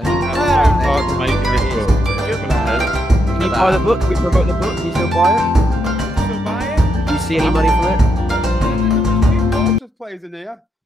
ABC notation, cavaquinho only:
X:1
M:4/4
L:1/16
Q:1/4=98
K:F
V:1 name="Cavaquinho"
[FB_df]2 [FBdf] [FBdf] z [Bdf] [FBdf] [Bdf] [=DG=B=d]2 [DGBd] [DGBd] [DGBd] [GBd] [DGBd]2 | [EGce]2 [EGce] [EGce] z [Gce] [EGce] [Gce] [EGce]2 [EGce] [EGce] [EGce] [Gce] [EGce]2 | [Acfg]2 [Acfg] [Acfg] z [cfg] [Acfg] [cfg] [Bdga]2 [Bdga] [Bdga] [Bdga] [dga] [Bdga]2 | [DBdg]2 [DBdg] [DBdg] z [Bdg] [DBdg] [Bdg] [FAcf]2 [FAcf] [FAcf] [FAcf] [Acf] [FAcf]2 |]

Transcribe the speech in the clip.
had Ah. no part Ben to making Knappman, this there it is, book. good what man. Can at you buy the book? Can we promote the book? Can you still buy it? Yeah, you can still buy it. Do you see On any money from it? There's, there's, a, there's a few Portsmouth players in here.